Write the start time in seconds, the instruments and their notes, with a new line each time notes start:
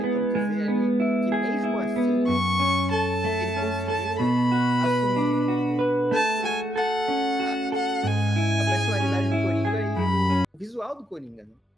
Already playing: clean electric guitar G#3 E4 G#4
0.04 clean electric guitar B3
0.35 clean electric guitar G#3
0.68 clean electric guitar B3
1.00 clean electric guitar E4
1.32 clean electric guitar G#4
1.64 clean electric guitar E4
1.96 clean electric guitar B3
2.28 clean electric guitar F#2, violin C#6
2.59 clean electric guitar C#4
2.91 clean electric guitar A4, violin A5
3.24 clean electric guitar A3
3.56 clean electric guitar C#4
3.88 clean electric guitar A4, violin A5
4.19 clean electric guitar B2, violin B5
4.52 clean electric guitar F#4
4.84 clean electric guitar B4
5.16 clean electric guitar D4
5.48 clean electric guitar F#4
5.79 clean electric guitar B4
6.11 clean electric guitar A3, violin A5
6.43 clean electric guitar F#4, violin G#5
6.76 clean electric guitar A4, violin F#5
7.08 clean electric guitar C#4
7.40 clean electric guitar F#4
7.72 clean electric guitar A4, violin F#5
8.03 clean electric guitar G#2, violin G#5
8.36 clean electric guitar E4
8.67 clean electric guitar G#4
9.00 clean electric guitar C#4
9.32 clean electric guitar E4
9.65 clean electric guitar G#4
9.97 clean electric guitar F#2, violin B5
10.30 clean electric guitar C#4